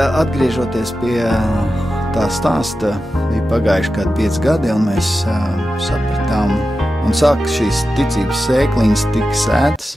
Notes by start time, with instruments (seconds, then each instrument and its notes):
Already playing: fingered electric bass F1, analog synth pad C3 F3 A3 F4, grand piano F3 A3 C4 C5
0.40 grand piano F3 A3 C4 A4
1.30 fingered electric bass F1, analog synth pad C#3 A#3, grand piano F3 A#3 C#4 C#5
1.91 grand piano G#4
2.21 grand piano A#4
3.13 fingered electric bass D#2, analog synth pad C3 D#3 G#3 D#4, grand piano D#3 G#3 C4
4.05 fingered electric bass D#2, analog synth pad D#3 G3 A#3 F4, grand piano F3 G3 D#4
4.97 fingered electric bass F2, grand piano F3, clean electric guitar F3 G#4, analog synth pad F4 G#4 C5 G#5
5.28 clean electric guitar C4, grand piano C4
5.58 grand piano G#4, clean electric guitar G#4
5.89 fingered electric bass C2, clean electric guitar G#3
6.19 clean electric guitar C4, grand piano C4
6.49 clean electric guitar G#4, grand piano C5
6.79 fingered electric bass D#2, grand piano D#3, clean electric guitar A#3 G4, analog synth pad G4 A#4 D#5 A#5
7.10 grand piano A#3, clean electric guitar D#4
7.40 grand piano G4, clean electric guitar G4
7.70 fingered electric bass A#1, clean electric guitar A#3
7.99 grand piano A#3, clean electric guitar D#4
8.29 clean electric guitar G4, grand piano A#4
8.59 fingered electric bass G#1, grand piano G#3, clean electric guitar C4 G#4, analog synth pad G#4 C5 C6
8.90 grand piano D#4, clean electric guitar D#4
9.20 grand piano G#4, clean electric guitar G#4
9.51 fingered electric bass D#2, clean electric guitar C4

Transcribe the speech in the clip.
atgriežoties pie tā stāsta, bija pagājuši kādi pieci gadi, un mēs uh, sapratām, un sāk šīs ticības sēkliņas tika sētas